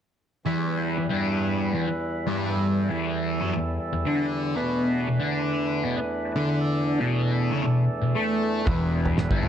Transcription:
0.46 E2 E3 G3 E4 B4
0.97 E2
1.09 G2 G3
1.74 E2 E3
1.88 muted distorted electric guitar stroke
2.27 G2 G3
2.53 A4
2.90 E2 E3
3.41 F#2 F#3
3.54 E2
3.93 E2
4.05 D3 D4
4.56 B2 E3 A3 B3 D4 B4
5.07 B2
5.19 D3 D4
5.84 B2 B3
5.97 muted distorted electric guitar stroke
6.36 D3 D4
6.61 A4
7.00 B2 B3
7.52 C#3 C#4
7.63 B2
8.02 B2
8.15 A3 A4
8.65 E1 E2 E3 G3 E4 B4, kick, floor tom
9.05 floor tom
9.18 E1 E2, snare, mid tom
9.31 G1 G2 G3, kick
9.43 floor tom

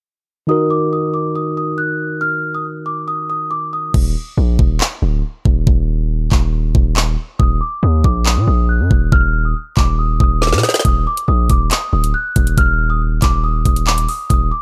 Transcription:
0.47 D#3 D#4 F#4 A#4 D#6
0.70 D6
0.93 D#6
1.14 D6
1.35 D#6
1.57 D#6
1.78 F#6
2.21 F6
2.54 D#6
2.86 D6
3.08 D#6
3.30 D#6
3.51 D6
3.73 D#6
3.94 D#1, kick, crash
4.37 A#1
4.59 D#1, kick
4.81 clap
5.02 D1
5.45 D#1, kick
5.67 D#1, kick
6.32 D#1, kick, clap
6.75 D#1, kick
6.96 clap
7.39 D#1 D#6, kick
7.61 D6
7.83 D#2 D#6
8.04 A#1 D6, kick
8.26 D#6, clap
8.37 A#2
8.47 A#1 D#6
8.69 F#6
8.80 F#2
8.91 D#1, kick
9.12 D#1 F6, kick
9.45 D#6
9.77 D#1 D6, kick, clap
9.99 D#6
10.20 D#1 D#6, kick
10.42 D6, snare
10.47 snare
10.53 A#2, snare
10.58 snare
10.63 D#6, snare
10.69 snare
10.74 snare
10.79 snare
10.85 D#1 D#6, kick, closed hi-hat
11.07 D6
11.17 closed hi-hat
11.28 A#1 D#6
11.50 D#1 D6, kick, closed hi-hat
11.71 D#6, clap, closed hi-hat
11.93 D1 D#6
12.04 closed hi-hat
12.14 F#6
12.36 D#1, kick, closed hi-hat
12.47 closed hi-hat
12.58 D#1 F6, kick, closed hi-hat
12.90 D#6
13.22 D#1 D6, kick, clap, closed hi-hat
13.44 D#6
13.65 D#1 D#6, kick, closed hi-hat
13.76 closed hi-hat
13.87 D6, clap
13.98 closed hi-hat
14.09 D#6, open hi-hat
14.30 D#1 D#6, kick, closed hi-hat
14.51 D6

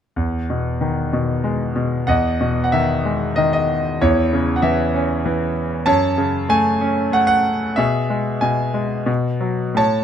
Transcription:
0.16 E2
0.50 B2
0.81 D#3
1.13 B2
1.44 G#3
1.76 B2
2.07 E2 D#5 F#5
2.41 B2
2.64 F#5
2.72 D#3 E5
3.05 G#3
3.36 D#3 D#5
3.53 D#5
4.01 E2 E4 C#5
4.33 C#3
4.56 F#5
4.62 E3 E5
4.95 C#4
5.26 E3
5.86 F#2 C#5 A5
6.18 C#3
6.49 A3 G#5
6.81 C#4
7.12 A3 F#5
7.27 F#5
7.76 B2 G#4 E5
8.10 G#3
8.41 B2 G#5
8.74 G#3
9.06 B2
9.41 F#3
9.75 A2 C#5 A5

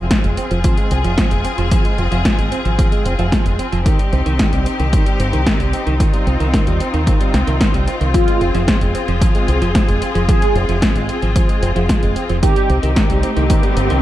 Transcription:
Already playing: C4 F4 G#4
0.11 F3, kick, snare, closed hi-hat
0.24 F1 G#3, closed hi-hat
0.37 C4, closed hi-hat
0.51 F1 F3, closed hi-hat
0.64 F3, kick, closed hi-hat
0.77 G#3, closed hi-hat
0.91 C2 C4, closed hi-hat
1.04 F1 F3, closed hi-hat
1.18 F3, kick, snare, closed hi-hat
1.31 F1 G#3, closed hi-hat
1.45 C4, closed hi-hat
1.58 F1 F3, closed hi-hat
1.71 F3, kick, closed hi-hat
1.85 G#3, closed hi-hat
1.98 F1 C4, closed hi-hat
2.12 F1 F3, closed hi-hat
2.25 F3, kick, snare, closed hi-hat
2.38 G#1 G#3, closed hi-hat
2.52 C4, closed hi-hat
2.65 G#1 F3, closed hi-hat
2.79 F3, kick, closed hi-hat
2.92 G#3, closed hi-hat
3.05 F1 C4, closed hi-hat
3.19 F1 F3, closed hi-hat
3.32 F3, kick, snare, closed hi-hat
3.46 F1 G#3, closed hi-hat
3.59 C4, closed hi-hat
3.72 F1 F3, closed hi-hat
3.86 D#3 D#4 G4, kick, closed hi-hat
3.99 G3, closed hi-hat
4.13 C2 C4, closed hi-hat
4.26 C2 D#3, closed hi-hat
4.39 D#3, kick, snare, closed hi-hat
4.53 C2 G3, closed hi-hat
4.66 C4, closed hi-hat
4.80 C2 D#3, closed hi-hat
4.93 D#3, kick, closed hi-hat
5.06 G3, closed hi-hat
5.20 G1 C4, closed hi-hat
5.33 C2 D#3, closed hi-hat
5.46 D#3, kick, snare, closed hi-hat
5.60 C2 G3, closed hi-hat
5.73 C4, closed hi-hat
5.87 C2 D#3, closed hi-hat
6.00 D#3 F4, kick, closed hi-hat
6.13 G3, closed hi-hat
6.27 C2 C4, closed hi-hat
6.40 C2 D#3, closed hi-hat
6.53 D#3, kick, snare, closed hi-hat
6.67 D#2 G3, closed hi-hat
6.80 C4, closed hi-hat
6.94 D#2 D#3, closed hi-hat
7.07 D#3, kick, closed hi-hat
7.20 G3, closed hi-hat
7.34 C2 C4, snare, closed hi-hat
7.47 C2 D#3, closed hi-hat
7.61 D#3, kick, snare, closed hi-hat
7.74 C2 G3, closed hi-hat
7.87 C4, closed hi-hat
8.01 C2 D#3, closed hi-hat
8.14 F3 F4 G#4, kick, closed hi-hat
8.28 G#3, closed hi-hat
8.41 F1 C4, closed hi-hat
8.54 F1 F3, closed hi-hat
8.68 F3, kick, snare, closed hi-hat
8.81 F1 G#3, closed hi-hat
8.95 C4, closed hi-hat
9.08 F1 F3, closed hi-hat
9.21 F3, kick, closed hi-hat
9.35 G#3, closed hi-hat
9.48 C2 C4, closed hi-hat
9.62 F1 F3, closed hi-hat
9.75 F3, kick, snare, closed hi-hat
9.88 F1 G#3, closed hi-hat
10.02 C4, closed hi-hat
10.15 F1 F3, closed hi-hat
10.29 F3 G#4, kick, closed hi-hat
10.42 G#3, closed hi-hat
10.55 F1 C4, closed hi-hat
10.69 F1 F3, closed hi-hat
10.82 F3, kick, snare, closed hi-hat
10.95 G#1 G#3, closed hi-hat
11.09 C4, closed hi-hat
11.22 G#1 F3, closed hi-hat
11.36 F3, kick, closed hi-hat
11.49 G#3, closed hi-hat
11.62 F1 C4, closed hi-hat
11.76 F1 F3, closed hi-hat
11.89 F3, kick, snare, closed hi-hat
12.03 F1 G#3, closed hi-hat
12.16 C4, closed hi-hat
12.29 F1 F3, closed hi-hat
12.43 D#3 C4 D#4 G4, kick, closed hi-hat, riser
12.56 G3, closed hi-hat
12.70 C2 C4, closed hi-hat
12.83 C2 D#3, closed hi-hat
12.96 D#3, kick, snare, closed hi-hat
13.10 C2 G3, closed hi-hat
13.23 C4, closed hi-hat
13.37 C2 D#3, closed hi-hat
13.50 D#3, kick, closed hi-hat
13.63 G3, closed hi-hat
13.77 G1 C4, closed hi-hat
13.90 C2 D#3, closed hi-hat

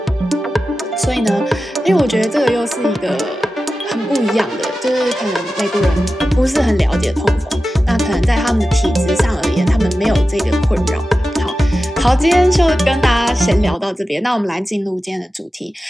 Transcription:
Already playing: G4 D5 A5, riser
0.07 D2, kick
0.20 low conga
0.31 D4, closed hi-hat, low bongo
0.44 A1
0.55 kick, cross-stick
0.68 D4, low bongo
0.79 D2, closed hi-hat
0.92 F5
1.03 A4 F5, kick
1.16 D2, low bongo, claves
1.27 C5, closed hi-hat, low conga
1.40 D4 C5
1.51 D2, kick, cross-stick, low bongo
1.75 D2 D4, closed hi-hat
1.88 low conga
1.99 D2, kick, low bongo
2.12 A4, low conga
2.23 closed hi-hat
2.36 A1, low bongo
2.47 D4, kick, cross-stick, claves
2.71 D2, closed hi-hat
2.84 D4, low bongo
2.95 kick
3.08 D2, low conga
3.19 A4, closed hi-hat, low bongo
3.43 D2, kick, cross-stick
3.56 D4
3.67 D2, closed hi-hat, low bongo
3.80 claves
3.91 D2 D4, kick
4.04 low bongo, low conga
4.15 closed hi-hat
4.28 A1 A4
4.39 kick, cross-stick
4.52 low bongo
4.63 D2 D4, closed hi-hat
4.87 kick, low bongo
5.00 D2 D4
5.11 D5, closed hi-hat, low conga, claves
5.35 F4, kick, cross-stick, low bongo
5.59 C2 E4, closed hi-hat
5.72 F4, low bongo, low conga
5.83 D2 D4 G4, kick, low bongo, shaker
5.96 low conga, shaker
6.07 closed hi-hat, shaker
6.20 A1 D4, claves, shaker
6.31 D5, kick, low bongo, shaker
6.45 shaker
6.55 D2 A4, closed hi-hat, shaker
6.68 low bongo, shaker
6.79 kick, shaker
6.92 D2 D4, low conga, shaker
7.03 closed hi-hat, shaker
7.16 A5, low bongo, shaker
7.27 D2 D4, kick, cross-stick, shaker
7.40 shaker
7.51 D2, closed hi-hat, low bongo, claves, shaker
7.64 A4, shaker
7.75 D2, kick, shaker
7.88 low conga, shaker
7.99 D4, closed hi-hat, low bongo, shaker
8.12 A1, shaker
8.23 kick, shaker
8.36 D4, low bongo, shaker
8.47 D2, closed hi-hat, shaker
8.60 F5, shaker
8.71 A4 F5, kick, shaker
8.84 D2, low bongo, claves, shaker
8.95 C5, closed hi-hat, low conga, shaker
9.08 D4 C5, shaker
9.19 D2, kick, cross-stick, low bongo, shaker
9.33 shaker
9.43 D2 D4, closed hi-hat, shaker
9.56 low conga, shaker
9.67 D2, kick, low bongo, shaker
9.80 A4, low conga, shaker
9.91 closed hi-hat, shaker
10.04 A1, low bongo, shaker
10.15 D4, kick, claves, shaker
10.29 shaker
10.39 D2, closed hi-hat, shaker
10.52 D4, low bongo, shaker
10.63 kick, shaker
10.76 D2, low conga, shaker
10.87 A4, closed hi-hat, low bongo, shaker
11.00 shaker
11.11 D2, kick, cross-stick, shaker
11.24 D4, shaker
11.35 D2, closed hi-hat, low bongo, shaker
11.48 claves, shaker
11.59 D2 D4, kick, shaker
11.72 low bongo, low conga, shaker
11.83 closed hi-hat, shaker
11.96 A1 A4, closed hi-hat, shaker
12.07 kick, shaker
12.20 low bongo, shaker
12.31 D2 D4, closed hi-hat, shaker
12.44 shaker
12.55 kick, low bongo, shaker
12.68 D2 D4, shaker
12.79 D5, closed hi-hat, low conga, claves, shaker
12.92 shaker
13.03 D1 F4, kick, cross-stick, low bongo, shaker
13.16 shaker
13.27 C2 E4, closed hi-hat, shaker
13.40 F4, low bongo, low conga, shaker
13.51 D2, kick, low bongo, shaker
13.64 low conga, shaker

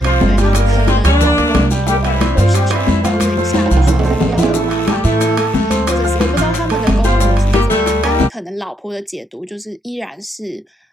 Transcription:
Already playing: C2
0.04 F3 C4 F4 C5 F5, high bongo, high conga, high timbale, maracas
0.21 G1, high bongo, low bongo, high conga, low timbale, short guiro, maracas
0.37 G3 G4 G5, high bongo, high conga, high timbale, short guiro, maracas
0.53 A#3 A#4, high bongo, high conga, high timbale, long guiro, maracas
0.71 A#3 A#4 D5, high conga, maracas
0.87 C4 C5, high bongo, high conga, high timbale, short guiro, maracas
1.04 D2 G3 D4 G4 D5 G5, high bongo, low conga, high timbale, short guiro, maracas
1.21 A#3 A#4 D5, high bongo, high conga, low conga, long guiro, maracas
1.38 D2 A#3 A#4 D5, high bongo, high timbale, maracas
1.54 C2, high bongo, low bongo, high conga, high timbale, low timbale, short guiro, maracas
1.71 G3 G4 G5, high bongo, high conga, short guiro, maracas
1.87 G3 G4 G5, high bongo, high conga, long guiro, maracas
2.04 E3 E4, high conga, high timbale, maracas
2.20 C4 C5 D5, high bongo, high conga, high timbale, short guiro, maracas
2.37 G2 F3 C4 F4 C5 D5, high bongo, high conga, short guiro, maracas
2.54 G3 G4, high bongo, high conga, high timbale, long guiro, maracas
2.70 E3 C4 E4 C5 D5, high bongo, high conga, high timbale, maracas
2.87 F2, high bongo, low bongo, high conga, short guiro, maracas
3.03 F3 F4 F5, high bongo, high conga, high timbale, short guiro, maracas
3.20 high bongo, high conga, high timbale, long guiro, maracas
3.37 A3 A4 C5, high conga, maracas
3.54 high bongo, high conga, high timbale, short guiro, maracas
3.66 high timbale
3.70 C2 F3 F4 F5, high bongo, short guiro, maracas
3.77 high timbale
3.87 A3 A4 C5, high bongo, low conga, high timbale, long guiro, maracas
3.99 low timbale
4.04 A3 A4 C5, high bongo, low conga, maracas
4.10 low timbale
4.20 A1, high bongo, low bongo, low conga, low timbale, short guiro, maracas
4.32 low timbale
4.37 E3 F3 E4 F4 E5, high bongo, low conga, short guiro, maracas
4.43 low timbale
4.54 E3 A3 E4 A4 E5, high bongo, high conga, long guiro, maracas
4.71 high conga, high timbale, maracas
4.87 G3 A3 G4 A4 A5, high bongo, high conga, high timbale, short guiro, maracas
5.04 A2 E3 A3 E4 A4 E5, high bongo, high conga, short guiro, maracas
5.21 high bongo, high conga, high timbale, long guiro, maracas
5.37 A3 A4 A5, high bongo, high conga, high timbale, maracas
5.54 D2 A3 A4, high bongo, low bongo, high conga, short guiro, maracas
5.70 C4 C5 C6, high bongo, high conga, high timbale, short guiro, maracas
5.87 F3 F4, high bongo, high conga, high timbale, long guiro, maracas
6.04 F4 F5 F6, high conga, maracas
6.20 F3 C4 F4 C5 C6, high bongo, high conga, high timbale, short guiro, maracas
6.36 A1 F4 F5 F6, low conga, high timbale, short guiro, maracas
6.54 high bongo, high conga, long guiro, maracas
6.70 A3 A4 A5, high bongo, high conga, high timbale, maracas
6.87 G1, high bongo, low bongo, high conga, high timbale, low timbale, short guiro, maracas
7.04 F3 F4 G4 G5 G6, high bongo, high conga, short guiro, maracas
7.20 G3 G4 G5, high bongo, high conga, long guiro, maracas
7.37 high conga, high timbale, maracas
7.53 G3 A#3 G4 A#4 A#5, high bongo, high conga, high timbale, short guiro, maracas
7.70 D2 G3 A3 G4 A4 G5, high bongo, high conga, short guiro, maracas
7.86 high bongo, high conga, high timbale, long guiro, maracas
8.03 G3 A#3 G4 A#4 A#5, high bongo, high conga, high timbale, maracas
8.20 C2, high bongo, low bongo, high conga, low timbale, short guiro, maracas

